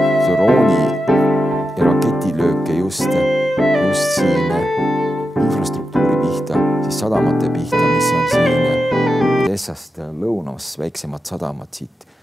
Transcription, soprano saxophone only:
X:1
M:4/4
L:1/16
Q:"Swing 16ths" 1/4=101
K:Flyd
V:1 name="Soprano saxophone"
e12 z4 | z4 c4 e d3 c B A2- | A4 z12 | z4 B4 d c3 B A G2 |]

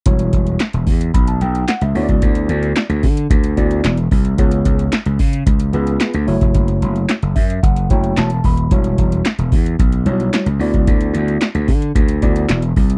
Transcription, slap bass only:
X:1
M:4/4
L:1/16
Q:1/4=111
K:Edor
V:1 name="Slap bass" clef=bass
E,,,2 E,,,2 z E,,, E,,2 B,,,2 B,,,2 z C,, D,, C,, | D,,2 D,,2 z D,, D,2 D,,2 D,,2 E,,,2 =C,,2 | C,,2 C,,2 z C,, C,2 C,,2 C,,2 z D,, F,,, =F,,, | F,,,2 F,,,2 z F,,, F,,2 F,,,2 F,,,2 E,,,2 ^D,,,2 |
E,,,2 E,,,2 z E,,, E,,2 B,,,2 B,,,2 z C,, D,, C,, | D,,2 D,,2 z D,, D,2 D,,2 D,,2 E,,,2 =C,,2 |]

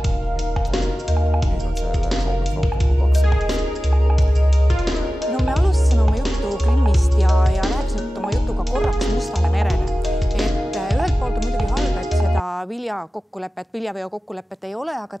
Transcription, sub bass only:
X:1
M:4/4
L:1/8
Q:1/4=174
K:Dbmix
V:1 name="Sub bass" clef=bass
E,,,3 F,,,2 z E,,2 | E,,,3 F,,,3 A,,,2 | D,,3 E,,,2 z D,,2 | D,,3 E,,,2 z3 |
D,,3 E,,,2 z D,,2 | D,,3 E,,,3 z2 | E,,,3 F,,,2 z E,,2 | E,,,3 F,,,2 z3 |
E,,,3 F,,,2 z E,,2 |]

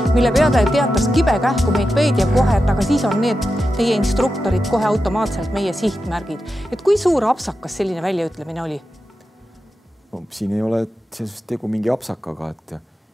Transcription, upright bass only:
X:1
M:4/4
L:1/16
Q:"Swing 16ths" 1/4=98
K:Ador
V:1 name="Upright bass" clef=bass
z2 A,,, z3 A,, z3 E,, A,,3 G,,,2- | G,,,2 G,,, z3 G,, z3 G,,, z2 G,, D,, z | z2 G,,, z3 G,, z3 G,,, z2 G,, D,, z | z2 A,,, z3 A,, z3 A,,, z2 A,, F,,, z |
z2 A,,, z3 A,, z6 z D,, z |]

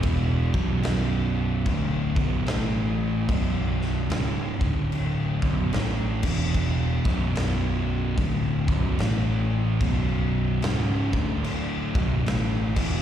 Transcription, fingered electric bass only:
X:1
M:4/4
L:1/8
Q:"Swing" 1/4=74
K:Bm
V:1 name="Fingered electric bass" clef=bass
E,,, B,,,,3 D,,, B,,,, A,,,2 | B,,,,2 C,,, D,,,2 B,,,, A,,, E,,,- | E,,, B,,,,3 D,,, B,,,, A,,,2 | B,,,,2 C,,, D,,,2 B,,,, A,,, E,,, |]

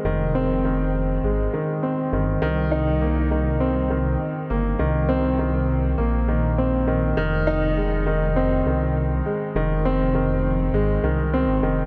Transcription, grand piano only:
X:1
M:4/4
L:1/8
Q:1/4=101
K:Fm
V:1 name="Grand piano" clef=bass
E, C E, z A, E, C E, | E, E B, E, C E, z B, | E, C E, z B, E, C E, | E, E A, E, C E, z A, |
E, C E, z A, E, C E, |]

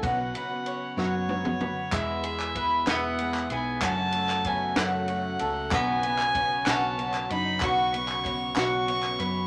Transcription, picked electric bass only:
X:1
M:6/8
L:1/8
Q:3/8=63
K:E
V:1 name="Picked electric bass" clef=bass
B,,, z2 F,,3 | E,,3 E,,2 B,,, | F,,3 F,,2 C,, | B,,,3 B,,,2 F,, |
B,,,3 B,,,2 F,, |]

